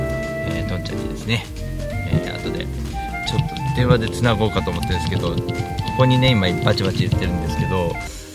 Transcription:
0.00 0.21 C2 medium
0.00 0.41 E3 medium
0.00 0.41 A3 medium
0.00 0.42 D4 medium
0.00 0.42 G4 medium
0.00 0.87 E5 loud
0.10 snare medium
0.23 0.54 C#2 medium
0.23 hi-hat pedal medium
0.23 ride medium
0.44 0.56 E3 medium
0.44 0.57 A3 medium
0.44 0.57 D4 medium
0.44 0.57 E4 medium
0.44 kick soft
0.55 1.07 G1 medium
0.55 ride medium
0.90 1.09 E3 medium
0.90 1.09 A3 medium
0.90 1.09 D4 medium
0.90 1.10 G4 medium
0.90 hi-hat pedal soft
0.90 ride medium
1.11 muted upright bass stroke soft
1.23 1.56 A1 medium
1.23 ride medium
1.56 1.90 F1 medium
1.56 1.77 D#5 medium
1.56 hi-hat pedal medium
1.56 ride medium
1.79 1.94 D5 medium
1.90 2.10 G1 medium
1.90 2.11 F5 medium
1.90 ride medium
2.11 2.23 G3 medium
2.11 2.23 C4 medium
2.11 2.23 F4 medium
2.11 2.23 A4 medium
2.11 2.27 D#5 medium
2.11 muted upright bass stroke soft
2.23 2.56 A1 medium
2.23 2.45 F5 medium
2.23 hi-hat pedal soft
2.23 ride medium
2.44 2.55 F3 medium
2.44 2.56 A#3 medium
2.44 2.56 D#4 medium
2.44 2.56 G4 medium
2.44 snare soft
2.44 ride soft
2.56 2.89 C2 medium
2.56 ride medium
2.77 snare medium
2.90 3.22 A#1 medium
2.90 3.11 G5 medium
2.90 hi-hat pedal medium
2.90 ride medium
3.11 3.28 F5 medium
3.11 ride soft
3.23 3.44 A1 medium
3.23 3.45 A5 medium
3.23 ride medium
3.45 3.61 G5 medium
3.45 muted upright bass stroke soft
3.56 3.89 C2 medium
3.56 3.79 A5 medium
3.56 hi-hat pedal soft
3.56 ride medium
3.77 4.22 G3 medium
3.77 4.22 C4 medium
3.77 4.22 F4 medium
3.77 4.22 A4 medium
3.77 ride soft
3.90 4.23 F2 medium
3.90 ride medium
4.23 4.56 D#2 medium
4.23 4.45 G5 medium
4.23 hi-hat pedal medium
4.23 ride medium
4.45 4.61 F5 medium
4.45 ride soft
4.56 4.89 D2 medium
4.56 4.79 A5 medium
4.56 ride medium
4.79 4.91 G5 medium
4.79 snare soft
4.89 5.01 E2 loud
4.89 hi-hat pedal medium
4.89 ride medium
4.94 5.05 A5 medium
5.01 5.12 D2 medium
5.12 5.23 C2 medium
5.12 5.56 G3 medium
5.12 5.56 C4 medium
5.12 5.56 F4 medium
5.12 5.56 A4 medium
5.12 ride soft
5.24 5.56 F2 medium
5.24 ride medium
5.46 5.61 F5 medium
5.56 5.89 G2 medium
5.56 5.79 G5 medium
5.56 hi-hat pedal medium
5.56 ride medium
5.78 6.29 A5 loud
5.78 ride medium
5.90 6.23 A2 medium
6.11 ride medium
6.24 6.43 G2 medium
6.24 6.80 F5 medium
6.24 hi-hat pedal medium
6.44 6.89 F3 medium
6.44 6.89 A#3 medium
6.44 6.89 D#4 medium
6.44 6.89 G4 medium
6.44 muted upright bass stroke soft
6.44 snare soft
6.57 6.89 F2 medium
6.57 ride medium
6.90 7.23 D#2 medium
6.90 hi-hat pedal medium
6.90 ride medium
7.11 7.55 A#3 medium
7.11 7.55 D#4 medium
7.11 7.55 A4 medium
7.11 7.55 C5 medium
7.11 7.29 F5 medium
7.11 ride soft
7.23 7.56 D2 medium
7.23 ride medium
7.27 7.47 G5 medium
7.45 7.96 A5 loud
7.45 snare soft
7.56 7.77 C2 medium
7.56 hi-hat pedal medium
7.56 ride medium
7.77 muted upright bass stroke soft
7.77 ride soft
7.90 8.07 A1 medium
7.90 ride medium
7.95 8.07 F5 medium
8.01 snare soft

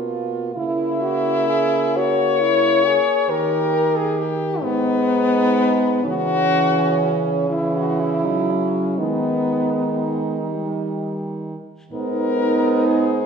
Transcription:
0.00 0.53 B2 medium
0.00 0.55 A#3 medium
0.00 0.52 F4 medium
0.56 2.98 C#3 medium
0.56 4.31 A#3 medium
0.56 1.03 E4 medium
0.56 1.98 E4 loud
1.02 1.49 F#4 medium
1.49 1.98 G#4 medium
1.97 2.43 F#4 medium
1.97 3.32 C#5 loud
2.41 2.87 E4 medium
2.86 3.31 G#4 medium
3.29 4.58 D#3 medium
3.29 4.35 G4 medium
3.29 3.99 A#4 loud
3.97 4.20 G#4 medium
4.19 4.64 G4 loud
4.61 6.03 G#2 medium
4.61 6.01 G#3 medium
4.61 6.05 B3 loud
4.61 6.01 D#4 medium
6.04 8.94 C#3 medium
6.04 7.46 E3 medium
6.04 7.47 C#4 medium
6.04 7.18 F#4 loud
7.50 8.25 E3 medium
7.50 8.95 E4 medium
7.50 7.74 E4 medium
7.76 8.01 F#4 medium
8.00 8.27 E4 medium
8.24 9.00 F#3 medium
8.24 8.52 D#4 medium
8.50 9.00 C#4 medium
8.98 11.56 D#3 medium
8.98 10.47 G#3 medium
8.98 10.46 B3 medium
8.98 11.16 D#4 medium
10.45 11.59 G3 medium
11.92 13.26 G#2 medium
11.92 13.26 B3 medium
11.92 13.26 D#4 loud
11.92 12.88 A#4 loud
12.86 13.26 G#4 medium

